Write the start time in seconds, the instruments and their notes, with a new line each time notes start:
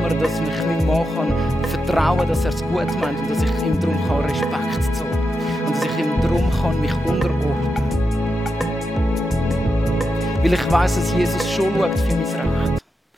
Already playing: fingered electric bass A1, tine electric piano E3 A3 C#4 G#4, string section A3 E4 C#5 G#5
0.10 cabasa
0.24 cross-stick, cabasa
0.45 cabasa
0.58 tine electric piano E3 A3 C#4 B4
0.79 kick, cabasa
0.93 high conga, cabasa
1.15 cabasa
1.28 fingered electric bass E1, tine electric piano E3 A3 C#4 G#4
1.49 low conga, cabasa
1.64 cross-stick, cabasa
1.84 cabasa
1.99 fingered electric bass F#1, low conga
2.19 cabasa, low woodblock
2.32 tine electric piano E3 A3 B3 G#4, string section E4 B4, kick, cabasa
2.54 cabasa
2.70 high conga
2.88 cabasa, low woodblock
3.03 cross-stick, cabasa
3.24 cabasa
3.38 tine electric piano E3 A3 B3 A4, kick
3.59 cabasa
3.73 fingered electric bass F#2, high conga, cabasa
3.93 cross-stick, cabasa
4.06 tine electric piano E3 A3 B3 G#4, kick
4.28 low conga, cabasa
4.43 cross-stick, cabasa
4.64 cabasa
4.77 kick, low conga
4.98 cabasa
5.11 tine electric piano E3 A3 B3 G#4, kick, cabasa
5.33 cabasa
5.48 high conga
5.67 cabasa
5.82 cross-stick, cabasa
6.03 cabasa
6.17 fingered electric bass E1, tine electric piano E3 A3 B3 B4
6.37 kick, cabasa
6.52 fingered electric bass F#1, high conga, cabasa
6.72 cabasa
6.87 high conga
7.05 tine electric piano E3 A3 B3 G#4, low conga, cabasa
7.21 fingered electric bass C#2, cross-stick, cabasa
7.41 cabasa
7.57 low conga
7.76 fingered electric bass C#2, cabasa, low woodblock
7.91 fingered electric bass A1, tine electric piano E3 A3 C#4 G#4, string section E4 C#5, kick, open hi-hat, cabasa
8.11 open hi-hat, cabasa
8.27 muted conga, high conga
8.46 open hi-hat, cabasa, low woodblock
8.61 cross-stick, open hi-hat, muted conga, cabasa
8.81 open hi-hat, cabasa
8.96 tine electric piano E3 A3 C#4 A4, kick
9.15 muted conga, cabasa
9.31 fingered electric bass E1, open hi-hat, high conga, cabasa
9.50 cross-stick, open hi-hat, muted conga, cabasa
9.64 fingered electric bass A1, tine electric piano E3 A3 C#4 G#4, kick
9.86 low conga, cabasa
10.01 cross-stick, open hi-hat, muted conga, cabasa
10.21 open hi-hat, cabasa
10.35 fingered electric bass E1, kick, muted conga, low conga
10.55 open hi-hat, cabasa
10.69 fingered electric bass A1, tine electric piano E3 A3 C#4 G#4, kick, open hi-hat, cabasa
10.90 open hi-hat, muted conga, cabasa
11.05 high conga
11.25 open hi-hat, muted conga, cabasa
11.40 cross-stick, open hi-hat, cabasa
11.60 open hi-hat, cabasa
11.74 tine electric piano E3 A3 C#4 B4, muted conga
11.95 kick, cabasa
12.09 open hi-hat, muted conga, high conga, cabasa
12.31 open hi-hat, cabasa
12.44 fingered electric bass E1, tine electric piano E3 A3 C#4 G#4
12.65 muted conga, low conga, cabasa